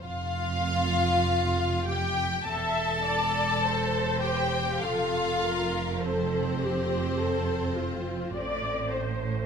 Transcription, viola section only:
X:1
M:4/4
L:1/8
Q:1/4=51
K:F
V:1 name="Viola section"
z4 e d c2 | A B A G A F d c |]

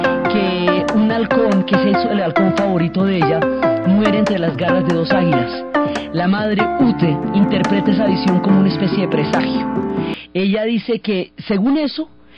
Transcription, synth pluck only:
X:1
M:4/4
L:1/8
Q:1/4=142
K:Dm
V:1 name="Synth pluck"
[Cc] [Ff] z [Dd]3 [Cc]2 | [Cc] [Ff] z [Ee]4 [Gg] | [Cc] [Ee] z [Dd]3 [Cc]2 | [Cc] [Ff] z [Dd]4 [Ff] |
z8 | z8 |]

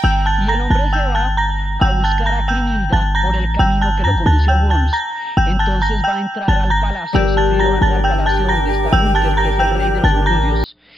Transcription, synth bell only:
X:1
M:4/4
L:1/8
Q:1/4=135
K:Gm
V:1 name="Synth bell"
[gg'] [aa'] [bb'] [aa'] [gg'] [aa'] [bb']2 | [gg'] [aa'] [bb'] [gg']2 [aa'] [bb']2 | [gg'] [aa'] [bb'] [aa'] [gg'] [aa'] [bb']2 | [gg'] [aa'] [bb'] [gg']2 [aa'] [bb']2 |
[gg'] [aa'] [bb'] [aa'] [gg'] [aa'] [bb']2 | [gg'] [aa'] [bb'] [gg']2 [aa'] [bb']2 |]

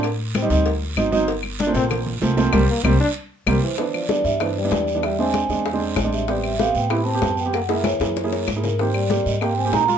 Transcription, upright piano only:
X:1
M:4/4
L:1/16
Q:1/4=192
K:Cmix
V:1 name="Upright piano"
z4 z [G,C_E] [G,CE]2 z4 [^F,CE] z [F,CE]2 | z4 z [F,A,B,C] [F,A,B,C]4 z2 [F,A,B,C] z [F,A,B,C]2 | [G,B,C]2 z2 [G,B,C]2 z6 [G,B,C]2 z2 | [K:Ephr] [E,B,D]3 z [E,B,D]3 z [E,B,D]2 z [E,B,D]3 z [E,B,D] |
z2 [^G,^B,D]3 z [G,B,D]2 z [G,B,D]3 z [G,B,D]2 z | [B,CG]3 z [B,CG]3 z [B,CG]2 z [B,CG]3 z [B,CG] | z2 [^A,E^G]3 z [A,EG]2 z [A,EG]3 z [A,EG]2 z | [_B,CG]3 z [B,CG]3 z [B,CG]2 z [B,CG]3 z2 |]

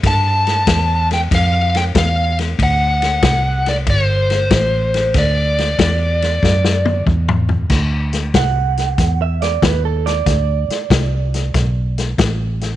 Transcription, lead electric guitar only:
X:1
M:4/4
L:1/8
Q:"Swing" 1/4=94
K:Dmix
V:1 name="Lead electric guitar"
a3 g =f g f z | f3 d c4 | d6 z2 | z8 |
z8 |]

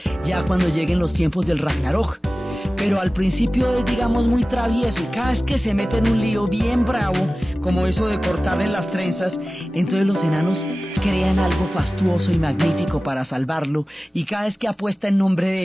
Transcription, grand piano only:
X:1
M:4/4
L:1/16
Q:1/4=110
K:G
V:1 name="Grand piano"
[F,CDA] z [F,CDA]4- [F,CDA] z8 z | [G,DFB]4- [G,DFB] z4 z [G,DFB]4 z2 | [G,CEB]4- [G,CEB] z4 z [G,CEB]4 z2 | [A,DFc]4- [A,DFc] z4 z [A,DFc]4 [G,DEB]2- |
[G,DEB]4 z6 [G,DEB]4 z2 | [G,DFB]2 z [G,DFB]4- [G,DFB] z4 [G,DFd]3 z |]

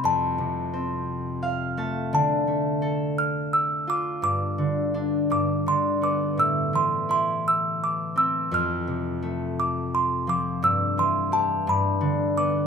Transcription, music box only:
X:1
M:6/8
L:1/8
Q:3/8=57
K:Flyd
V:1 name="Music box"
a4 z2 | a3 f' e' d' | d'3 d' c' d' | e' c' c' e' d' e' |
f'3 d' c' d' | e' c' a b2 d' |]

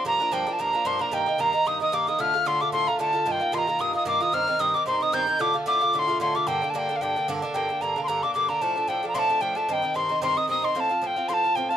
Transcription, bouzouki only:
X:1
M:4/4
L:1/8
Q:"Swing" 1/4=224
K:Gm
V:1 name="Bouzouki"
[G,,F,B,D] [F,B,D] [G,,F,B,D] [F,B,D] [G,,F,B,D] [F,B,D] [G,,F,B,D] [F,B,D] | [G,,E,B,E] [E,B,E] [G,,E,B,E] [E,B,E] [G,,E,B,E] [E,B,E] [G,,E,B,E] [E,B,E] | [A,,D,A,F] [D,A,F] [A,,D,A,F] [D,A,F] [A,,D,A,F] [D,A,F] [A,,D,A,F] [D,A,F] | [G,,E,B,F] [E,B,F] [G,,E,B,F] [E,B,F] [G,,E,B,F] [E,B,F] [G,,E,B,F] [E,B,F] |
[G,,E,CE] [E,CE] [G,,E,CE] [E,CE] [G,,E,CE] [E,CE] [G,,E,CE] E | [A,,D,A,F] [D,A,F] [A,,D,A,F] [D,A,F] [A,,D,A,F] [D,A,F] [A,,D,A,F] [D,A,F] | [G,,D,B,D] [D,B,D] [G,,D,B,D] [D,B,D] [G,,D,B,D] [D,B,D] [G,,D,B,D] [D,B,D] | [G,,D,B,D] [D,B,D] [G,,D,B,D] [D,B,D] [G,,D,B,D] [D,B,D] [G,,D,B,D] [D,B,D] |
[A,,F,A,D] [F,A,D] [A,,F,A,D] [F,A,D] [A,,F,A,D] [F,A,D] [A,,F,A,D] [F,A,D] | [G,,E,CE] [E,CE] [G,,E,CE] [E,CE] [G,,E,CE] [E,CE] [G,,E,CE] [E,CE] | [A,,F,CF] [F,CF] [A,,F,CF] [F,CF] [A,,F,CF] [F,CF] [A,,F,CF] [F,CF] |]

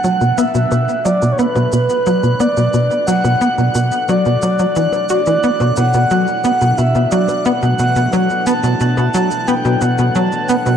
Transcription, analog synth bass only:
X:1
M:4/4
L:1/16
Q:1/4=89
K:Bm
V:1 name="Analog synth bass" clef=bass
F, B,, B, B,, B,, z F, B,, B, B,, B,, z F, B,, B, B,, | B,, z F, B,, B, B,, B,, z F, B,, F, F, E, z F E, | B, B,, B,, B,, F, z B, B,, B,, B,, F, z B, B,, B,, B,, | F, z B, B,, B,, B,, F, z B, B,, B,, B,, F, z B, B,, |]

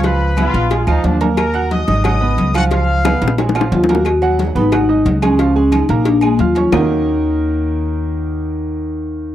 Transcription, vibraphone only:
X:1
M:4/4
L:1/8
Q:1/4=180
K:Ebm
V:1 name="Vibraphone"
z8 | z8 | z6 F G- | G2 z E3 z D- |
D D E2 =D B, F2 | E8- | E8 |]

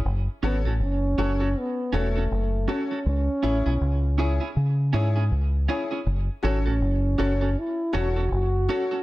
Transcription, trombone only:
X:1
M:4/4
L:1/8
Q:"Swing 16ths" 1/4=80
K:F#m
V:1 name="Trombone"
z B, C2 B, A,2 C | C4 z4 | z C3 E F F2 |]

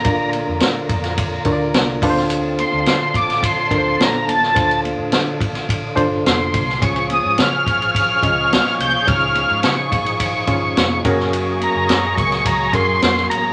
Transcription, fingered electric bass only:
X:1
M:4/4
L:1/16
Q:1/4=106
K:Dphr
V:1 name="Fingered electric bass" clef=bass
B,,,3 F,, z2 F,,4 D,,2 C,,2 D,,2- | D,,3 D,, D,2 A,,,4 D,,2 B,,,2 A,,,2 | D,,3 A,, D,2 A,,,4 G,,,2 F,,,2 C,,2 | _D,,3 _A,, _D,2 _A,,,4 D,,3 z C,, B,,, |
_D,,3 _A,, _D,2 _A,,,4 G,,,2 F,,,2 _G,,,2- | _G,,,3 G,,, _G,,2 _D,,2 D,,2 G,,2 F,,2 z2 |]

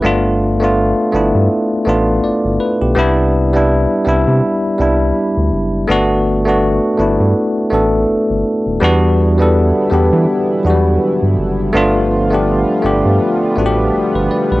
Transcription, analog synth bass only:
X:1
M:4/4
L:1/16
Q:"Swing 16ths" 1/4=82
K:G
V:1 name="Analog synth bass" clef=bass
G,,,4- G,,, z G,,, G,, z2 A,,,2 G,,, G,,, z B,,, | C,,4- C,, z C,, C, z2 C,,2 z D,, F,,,2 | G,,,4- G,,, z G,,, G,, z2 A,,,2 G,,, G,,, z ^D,,, | E,,4- E,, z E,, E, z2 E,,2 z G,, F,,,2 |
G,,,4- G,,, z G,,, G,, z2 A,,,2 G,,, G,,, z B,,, |]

